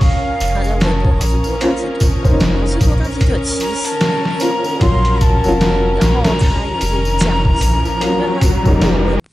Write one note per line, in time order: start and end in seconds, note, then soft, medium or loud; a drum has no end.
0.00 1.60 A#3 medium
0.00 1.61 C#4 medium
0.00 9.20 C#4 medium
0.00 1.62 F4 loud
0.00 9.20 A#4 medium
0.00 1.61 C5 medium
0.00 9.20 C#5 medium
0.00 0.82 F5 loud
0.00 kick loud
0.00 open hi-hat medium
0.00 tambourine soft
0.40 1.18 F1 medium
0.40 closed hi-hat medium
0.40 tambourine medium
0.64 tambourine soft
0.80 1.24 A5 medium
0.80 snare loud
0.80 closed hi-hat medium
0.80 tambourine soft
1.05 kick medium
1.21 1.42 A#1 medium
1.21 2.02 A#5 medium
1.21 closed hi-hat medium
1.21 tambourine medium
1.44 tambourine medium
1.60 2.18 A#3 medium
1.60 2.19 C#4 medium
1.60 2.20 F4 medium
1.60 2.19 C5 medium
1.60 closed hi-hat medium
1.60 tambourine soft
2.00 kick medium
2.00 closed hi-hat medium
2.00 tambourine medium
2.23 2.78 F1 medium
2.23 4.36 A#3 medium
2.23 4.37 C5 medium
2.23 kick medium
2.23 tambourine medium
2.27 4.38 C#4 medium
2.27 4.39 D#4 loud
2.40 snare loud
2.40 closed hi-hat medium
2.40 tambourine soft
2.81 3.02 A#1 loud
2.81 kick medium
2.81 closed hi-hat medium
2.81 tambourine medium
3.04 tambourine soft
3.21 kick loud
3.21 closed hi-hat medium
3.21 tambourine soft
3.60 3.87 A#5 loud
3.60 closed hi-hat medium
3.60 tambourine medium
3.85 4.43 A5 loud
3.85 closed hi-hat soft
3.85 tambourine soft
4.01 snare loud
4.01 closed hi-hat medium
4.01 tambourine soft
4.25 snare soft
4.40 4.76 A#3 medium
4.40 4.77 C#4 medium
4.40 4.78 F4 medium
4.40 4.77 C5 medium
4.40 4.80 A#5 loud
4.40 closed hi-hat medium
4.40 tambourine medium
4.64 tambourine medium
4.79 5.40 A#1 medium
4.79 5.38 F#3 medium
4.79 5.39 A#3 medium
4.79 5.39 C#4 medium
4.79 5.40 F4 loud
4.79 5.23 C6 loud
4.79 kick loud
4.79 closed hi-hat medium
4.79 tambourine soft
4.79 riser medium
5.05 closed hi-hat soft
5.21 6.03 A5 loud
5.21 kick medium
5.21 closed hi-hat medium
5.21 tambourine medium
5.42 5.98 F1 medium
5.42 7.96 F#3 loud
5.42 7.97 A#3 medium
5.42 7.98 C#4 medium
5.42 tambourine soft
5.48 7.99 F4 loud
5.61 snare loud
5.61 closed hi-hat medium
5.61 tambourine soft
6.01 6.22 A#1 loud
6.01 9.20 A#5 loud
6.01 snare loud
6.01 closed hi-hat medium
6.01 tambourine medium
6.24 snare loud
6.24 closed hi-hat medium
6.24 tambourine soft
6.41 kick loud
6.41 open hi-hat medium
6.41 tambourine soft
6.81 7.58 F1 medium
6.81 closed hi-hat medium
6.81 tambourine medium
7.05 tambourine soft
7.21 snare loud
7.21 closed hi-hat medium
7.21 tambourine soft
7.45 kick medium
7.61 7.82 A#1 medium
7.61 closed hi-hat medium
7.61 tambourine medium
7.85 tambourine soft
8.00 8.59 F#3 medium
8.00 8.59 A#3 medium
8.00 8.60 C#4 medium
8.00 8.60 F4 medium
8.00 closed hi-hat medium
8.00 tambourine soft
8.41 kick medium
8.41 closed hi-hat medium
8.41 tambourine medium
8.63 9.18 F1 medium
8.63 9.20 F#3 medium
8.63 9.20 A#3 medium
8.63 9.20 C#4 medium
8.63 kick medium
8.63 tambourine soft
8.68 9.20 D#4 loud
8.82 snare loud
8.82 closed hi-hat medium
8.82 tambourine soft